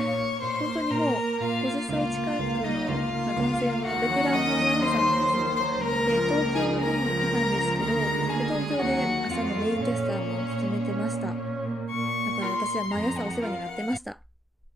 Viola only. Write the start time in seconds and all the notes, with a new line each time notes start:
Already playing: A#3
0.16 A#3
0.41 A#3
0.66 A#3
0.92 A#3
1.16 A#3
1.40 A#3
1.65 A#3
1.90 A#3
2.15 A#3
2.39 A#3
2.64 A#3
2.88 A#3
3.13 A#3
3.37 A#3
3.62 A#3
3.86 D#3
4.10 F#3
4.34 D#3
4.59 F#3
4.84 D#3
5.09 F#3
5.33 D#3
5.58 F#3
5.82 A#3
6.07 F3
6.32 A#3
6.56 F3
6.81 A#3
7.06 F3
7.31 A#3
7.56 F3
7.81 A#3
8.05 G#3
8.30 A#3
8.55 G#3
8.80 F#3
9.05 A#3
9.31 C4
9.57 A3
9.83 C#4
10.08 A#3
10.34 C#4
10.61 A#3
10.87 C#4
11.13 A#3
11.39 C#4
11.65 A#3
12.41 F4
13.42 F4